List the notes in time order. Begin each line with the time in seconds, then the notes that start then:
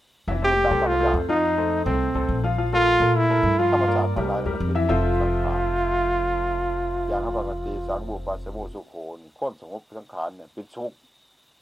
0.28 F1 E3 E4 E5
0.42 A3 G4 A4 C5
0.70 C2 A3 A4 C5
0.87 F4
1.00 A3 A4 C5
1.14 F2
1.28 F3 D#4 F4 F5
1.57 A3 A4 C5
1.86 C2 A3 C4 A4 C5
2.14 C2 A3 A4 C5
2.29 A#1
2.44 F3 F4 F5
2.58 F3 F4 F5
2.73 A3 F4 A4 A#4
3.00 A#2 A3 A4 A#4
3.17 E4
3.30 A3 A4 A#4
3.43 G2
3.59 F3 F4 F5
3.87 A#3 A#4 D5
4.17 C2 G3 G4 A#4
4.45 E2 G3 G4 A#4
4.60 F2
4.75 E3 E4 E5
4.89 F1 F3 C4 F4 A4 C5 E5